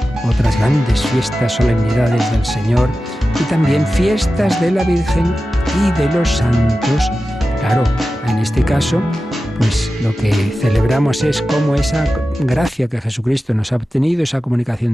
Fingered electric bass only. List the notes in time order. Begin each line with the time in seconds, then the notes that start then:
0.02 B1
0.32 G#1
0.45 A1
0.90 G#1
1.62 B1
1.90 B1
2.49 G#1
2.77 A1
3.07 muted fingered electric bass stroke
3.22 A2
3.51 muted fingered electric bass stroke
3.64 G2
4.22 E2
4.38 A2
4.80 C#2
5.09 D2
5.53 C#2
6.25 D2
6.54 D2
7.12 A#1
7.41 B1
7.71 muted fingered electric bass stroke
7.86 B2
8.16 muted fingered electric bass stroke
8.29 A2
8.58 E2
8.87 B2
9.03 E3
9.45 G#1
9.73 A1
10.19 B1
11.06 muted fingered electric bass stroke
11.20 A1
11.78 C2
12.06 C#2
12.51 B1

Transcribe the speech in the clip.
otras grandes fiestas, solemnidades del Señor y también fiestas de la Virgen y de los santos. Claro, en este caso, pues lo que celebramos es cómo esa gracia que Jesucristo nos ha obtenido, esa comunicación